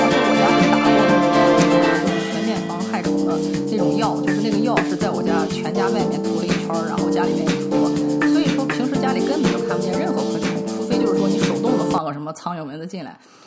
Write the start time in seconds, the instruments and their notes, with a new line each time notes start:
Already playing: fingered electric bass D2, tine electric piano A3 D4 F4 C5, string section A3 F4 C5 D5 F5 A5 D6
0.00 muted clean electric guitar stroke
0.11 clean electric guitar A3 C4 F4 A4, kick, closed hi-hat, shaker
0.24 shaker
0.34 fingered electric bass D3, clean electric guitar A3 C4 F4 A4, open hi-hat, shaker
0.47 fingered electric bass D3, clean electric guitar A3 C4 F4 A4, shaker
0.59 fingered electric bass D2, muted clean electric guitar stroke, kick, snare, closed hi-hat, shaker
0.73 muted clean electric guitar stroke, shaker
0.84 fingered electric bass D3, tine electric piano A3 D4 F4 C5, clean electric guitar A3 C4 F4 A4, open hi-hat, shaker
0.97 fingered electric bass D3, clean electric guitar A3 C4 F4 A4, shaker
1.09 fingered electric bass D2, tine electric piano F3 D4 E4 C5, string section A3 F4 C5 D5 E5, muted clean electric guitar stroke, kick, closed hi-hat, shaker
1.22 muted clean electric guitar stroke, shaker
1.33 fingered electric bass D3, clean electric guitar F3 C4 E4 A4, open hi-hat, shaker
1.46 tine electric piano F3 D4 E4 A#4, muted clean electric guitar stroke, shaker
1.54 tine electric piano C5, muted clean electric guitar stroke, closed hi-hat, shaker
1.58 fingered electric bass D2, kick, snare
1.70 clean electric guitar F3 C4 E4 A4, shaker
1.82 fingered electric bass G#1, clean electric guitar F3 C4 E4 A4, snare, open hi-hat, shaker
1.94 muted clean electric guitar stroke, shaker
2.06 fingered electric bass A1, tine electric piano G3 C4 E4 A4, kick, crash, shaker
2.19 shaker
2.31 fingered electric bass A2, open hi-hat, shaker
2.44 shaker
2.55 fingered electric bass A1, kick, closed hi-hat, shaker
2.69 shaker
2.80 fingered electric bass A2, open hi-hat, shaker
2.93 shaker
3.04 fingered electric bass E1, tine electric piano G3 D4 E4 A#4, kick, closed hi-hat, shaker
3.18 shaker
3.29 fingered electric bass E2, open hi-hat
3.42 shaker
3.54 fingered electric bass C#2, kick, closed hi-hat, shaker
3.67 shaker
3.78 fingered electric bass D2, tine electric piano F3 C4 D4 A4, open hi-hat
3.91 shaker
4.02 kick, closed hi-hat, shaker
4.15 shaker
4.27 fingered electric bass D3, open hi-hat, shaker
4.39 shaker
4.51 fingered electric bass D2, kick, closed hi-hat, shaker
4.65 shaker
4.76 fingered electric bass D3, open hi-hat, shaker
4.89 shaker
5.00 fingered electric bass G1, tine electric piano G3 A#3 F4 A4, kick, closed hi-hat, shaker
5.14 shaker
5.26 fingered electric bass G2, open hi-hat
5.38 shaker
5.50 fingered electric bass G1, kick, closed hi-hat, shaker
5.63 shaker
5.75 fingered electric bass G#1, tine electric piano G3 A#3 F4 A#4, open hi-hat
5.87 shaker
5.99 fingered electric bass A1, tine electric piano G3 C4 E4 A4, kick, closed hi-hat, shaker
6.12 shaker
6.24 fingered electric bass A2, open hi-hat, shaker
6.37 shaker
6.48 fingered electric bass A1, kick, snare, closed hi-hat, shaker
6.63 shaker
6.73 fingered electric bass A2, open hi-hat, shaker
6.87 shaker
6.98 fingered electric bass E1, tine electric piano G3 D4 E4 A#4, kick, closed hi-hat, shaker
7.11 shaker
7.23 fingered electric bass E2, open hi-hat
7.36 shaker
7.46 fingered electric bass C#2, kick, snare, closed hi-hat, shaker
7.61 shaker
7.71 fingered electric bass D2, tine electric piano F3 C4 D4 A4, snare, open hi-hat
7.85 shaker
7.96 kick, closed hi-hat, shaker
8.09 shaker
8.21 fingered electric bass D3, open hi-hat, shaker
8.34 shaker
8.45 fingered electric bass D2, kick, snare, closed hi-hat, shaker
8.59 shaker
8.70 fingered electric bass D3, open hi-hat, shaker
8.84 shaker
8.94 fingered electric bass G1, tine electric piano G3 A#3 F4 A4, kick, closed hi-hat, shaker
9.08 shaker
9.19 fingered electric bass G2, open hi-hat, shaker
9.32 shaker
9.43 fingered electric bass G1, tine electric piano F4 A#4, kick, snare, closed hi-hat, shaker
9.57 shaker
9.68 fingered electric bass G#1, tine electric piano A4 D5, open hi-hat, shaker
9.81 shaker
9.93 fingered electric bass A1, tine electric piano G3 C4 E4 A4, kick, closed hi-hat, shaker
10.06 shaker
10.17 fingered electric bass A2, open hi-hat, shaker
10.30 shaker
10.41 fingered electric bass A1, kick, snare, closed hi-hat, shaker
10.56 shaker
10.66 fingered electric bass A2, open hi-hat, shaker
10.81 shaker
10.91 fingered electric bass E1, tine electric piano G3 D4 E4 A4, kick, closed hi-hat, shaker
11.00 tine electric piano A#4
11.06 shaker
11.16 fingered electric bass E2, open hi-hat
11.30 shaker
11.40 fingered electric bass C#2, kick, snare, closed hi-hat, shaker
11.55 shaker
11.65 fingered electric bass D2, tine electric piano E3 C4 D4 A4, open hi-hat
11.71 tine electric piano F3
11.80 shaker
11.90 kick, closed hi-hat, shaker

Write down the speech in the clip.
而且我家是打过那种嗯，就是全面防害虫的那种药，就是那个药是在我家全家外面涂了一圈，然后家里面也涂了，所以说平时家里根本就看不见任何昆虫。除非就是说你手动的放个什么苍蝇蚊子进来，